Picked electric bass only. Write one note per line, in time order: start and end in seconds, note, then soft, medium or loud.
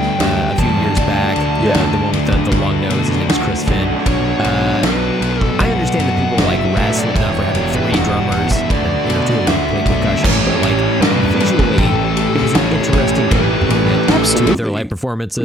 0.20 0.46 D2 medium
0.58 0.85 E2 medium
0.97 1.24 D2 medium
1.37 1.63 D2 medium
1.75 2.01 D2 medium
2.13 2.40 D2 loud
2.52 2.78 D2 loud
2.90 3.16 B2 medium
3.29 3.55 D2 medium
3.68 3.94 B1 medium
4.06 4.33 B1 loud
4.45 4.71 B1 medium
4.83 5.10 B1 medium
5.21 5.48 B1 medium
5.60 5.87 B1 loud
5.99 6.25 F#2 medium
6.37 6.64 F#1 loud
6.77 7.03 A2 medium
7.15 7.42 E1 medium
7.54 7.80 E1 medium
7.92 8.19 E1 loud
8.30 8.57 E1 medium
8.70 8.96 D2 medium
9.08 9.35 B2 medium
9.47 9.73 D2 medium
9.86 10.12 B1 medium
10.25 10.48 A1 loud
10.63 10.87 A1 medium
11.00 11.49 G2 loud
11.78 12.26 A1 medium
12.55 12.79 A1 loud
12.93 13.17 A1 medium
13.31 13.55 A1 medium
13.70 13.94 A1 medium
14.08 14.32 A1 medium
14.46 14.55 A1 loud